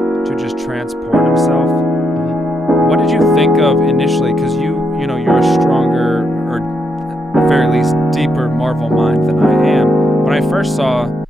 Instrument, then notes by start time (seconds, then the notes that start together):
grand piano
Already playing: F#3 A#3 C#4 E4 A#4
1.13 E3 B3 C#4 D#4 G#4
2.68 E3 B3 C#4 D#4 G#4
3.19 E3 G#3 B3 C#4 G#4
5.27 E3 F#3 A#3 C#4 F#4
7.34 D#3 F#3 A#3 C#4 F#4
8.90 D#3 F#3 A#3 C#4 F#4
9.41 D#3 G#3 A#3 C4 F#4